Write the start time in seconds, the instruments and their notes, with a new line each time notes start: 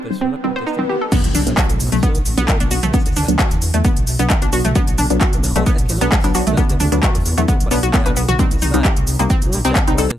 0.10 synth stab G3 C4 D#4
0.21 synth arpeggio sound C4, swell
0.44 synth stab G3 C4 D#4, synth arpeggio sound C4
0.56 synth arpeggio sound C5
0.67 synth arpeggio sound D#4
0.79 synth stab G3 C4 D#4, synth arpeggio sound C4
0.89 synth arpeggio sound G4
1.01 synth arpeggio sound A4
1.12 synth stab F#3 B3 D4, synth arpeggio sound B3, kick, closed hi-hat, crash, impact, shaker
1.24 detuned saw bass B1, closed hi-hat, shaker
1.35 detuned saw bass B1, synth arpeggio sound D4, mid tom, open hi-hat, shaker
1.47 detuned saw bass B1, synth stab F#3 B3 D4, closed hi-hat, shaker
1.57 synth arpeggio sound F#4, kick, clap, closed hi-hat, shaker
1.69 detuned saw bass B1, closed hi-hat, shaker
1.80 detuned saw bass B1, open hi-hat, shaker
1.92 detuned saw bass B1, synth stab F#3 B3 D4, synth arpeggio sound A3, closed hi-hat, shaker
2.03 synth arpeggio sound B3, kick, closed hi-hat, shaker
2.15 detuned saw bass B1, closed hi-hat, shaker
2.25 detuned saw bass A1, open hi-hat, shaker
2.37 detuned saw bass B1, synth stab F#3 B3 D4, synth arpeggio sound B3, closed hi-hat, shaker
2.48 kick, clap, closed hi-hat, shaker
2.60 detuned saw bass B1, synth stab F#3 B3 D4, synth arpeggio sound D4, closed hi-hat, shaker
2.71 detuned saw bass B1, synth stab F#3 B3 D4, synth arpeggio sound F#4, open hi-hat, shaker
2.83 detuned saw bass B1, synth arpeggio sound A3, closed hi-hat, mid tom, shaker
2.94 synth stab F#3 B3 D4, synth arpeggio sound B3, kick, closed hi-hat, shaker
3.06 detuned saw bass D2, closed hi-hat, shaker
3.16 detuned saw bass D2, synth arpeggio sound D4, mid tom, open hi-hat, shaker
3.28 detuned saw bass D2, synth stab F#3 B3 D4, closed hi-hat, shaker
3.39 synth arpeggio sound F#4, kick, clap, closed hi-hat, shaker
3.51 detuned saw bass E2, closed hi-hat, shaker
3.62 detuned saw bass E2, open hi-hat, shaker
3.74 detuned saw bass E2, synth stab F#3 B3 D4, synth arpeggio sound A3, closed hi-hat, shaker
3.85 synth arpeggio sound B3, kick, closed hi-hat, shaker
3.97 detuned saw bass B1, closed hi-hat, shaker
4.07 detuned saw bass B1, open hi-hat, shaker
4.19 detuned saw bass B1, synth stab F#3 B3 D4, synth arpeggio sound B3, closed hi-hat, shaker
4.30 kick, clap, closed hi-hat, shaker
4.42 detuned saw bass B1, synth stab F#3 B3 D4, synth arpeggio sound D4, closed hi-hat, shaker
4.53 detuned saw bass B1, synth stab F#3 B3 D4, synth arpeggio sound F#4, open hi-hat, shaker
4.65 detuned saw bass B1, synth arpeggio sound A3, closed hi-hat, mid tom, shaker
4.75 synth stab F#3 B3 D4, synth arpeggio sound B3, kick, closed hi-hat, shaker
4.87 detuned saw bass B1, closed hi-hat, shaker
4.98 detuned saw bass B1, synth arpeggio sound D4, mid tom, open hi-hat, shaker
5.10 detuned saw bass B1, synth stab F#3 B3 D4, closed hi-hat, shaker
5.21 synth arpeggio sound F#4, kick, clap, closed hi-hat, shaker
5.33 detuned saw bass B1, closed hi-hat, shaker
5.44 detuned saw bass B1, open hi-hat, shaker
5.56 detuned saw bass B1, synth stab F#3 B3 D4, synth arpeggio sound A3, closed hi-hat, shaker
5.66 synth arpeggio sound B3, kick, closed hi-hat, shaker
5.78 detuned saw bass B1, closed hi-hat, shaker
5.89 detuned saw bass A1, open hi-hat, shaker
6.01 detuned saw bass B1, synth stab F#3 B3 D4, synth arpeggio sound B3, closed hi-hat, shaker
6.12 kick, clap, closed hi-hat, shaker
6.24 detuned saw bass B1, synth stab F#3 B3 D4, synth arpeggio sound D4, closed hi-hat, shaker
6.35 detuned saw bass B1, synth stab F#3 B3 D4, synth arpeggio sound F#4, open hi-hat, shaker
6.47 detuned saw bass B1, synth arpeggio sound A3, closed hi-hat, mid tom, shaker
6.57 synth stab F#3 B3 D4, synth arpeggio sound B3, kick, closed hi-hat, shaker
6.69 detuned saw bass D2, closed hi-hat, shaker
6.80 detuned saw bass D2, synth arpeggio sound D4, mid tom, open hi-hat, shaker
6.92 detuned saw bass D2, synth stab F#3 B3 D4, closed hi-hat, shaker
7.03 synth arpeggio sound F#4, kick, clap, closed hi-hat, shaker
7.15 detuned saw bass E2, closed hi-hat, shaker
7.25 detuned saw bass E2, open hi-hat, shaker
7.37 detuned saw bass E2, synth stab F#3 B3 D4, synth arpeggio sound A3, closed hi-hat, shaker
7.48 synth arpeggio sound B3, kick, closed hi-hat, shaker
7.60 detuned saw bass B1, closed hi-hat, shaker
7.71 detuned saw bass B1, synth stab F#3 B3 D4, synth arpeggio sound B3, open hi-hat, shaker
7.83 detuned saw bass B1, synth arpeggio sound F#4, closed hi-hat, shaker
7.94 synth arpeggio sound B3, kick, clap, closed hi-hat, shaker
8.06 detuned saw bass B1, synth stab F#3 B3 D4, synth arpeggio sound B4, closed hi-hat, shaker
8.16 detuned saw bass B1, synth arpeggio sound B3, open hi-hat, shaker
8.28 detuned saw bass B1, synth arpeggio sound F#4, closed hi-hat, mid tom, shaker
8.39 synth stab G3 C4 D#4, synth arpeggio sound C4, kick, closed hi-hat, shaker
8.51 detuned saw bass C2, closed hi-hat, shaker
8.62 detuned saw bass C2, synth arpeggio sound D#4, mid tom, open hi-hat, shaker
8.74 detuned saw bass C2, synth stab G3 C4 D#4, closed hi-hat, shaker
8.85 synth arpeggio sound G4, kick, clap, closed hi-hat, shaker
8.96 detuned saw bass C2, closed hi-hat, shaker
9.07 detuned saw bass C2, open hi-hat, shaker
9.19 detuned saw bass C2, synth stab G3 C4 D#4, synth arpeggio sound A#3, closed hi-hat, shaker
9.30 synth arpeggio sound C4, kick, closed hi-hat, shaker
9.42 detuned saw bass C2, closed hi-hat, shaker
9.53 detuned saw bass A#1, open hi-hat, shaker
9.65 detuned saw bass C2, synth stab G3 C4 D#4, synth arpeggio sound C4, closed hi-hat, shaker
9.75 kick, clap, closed hi-hat, shaker
9.87 detuned saw bass C2, synth stab G3 C4 D#4, synth arpeggio sound D#4, closed hi-hat, shaker
9.98 detuned saw bass C2, synth stab G3 C4 D#4, synth arpeggio sound A4, open hi-hat, shaker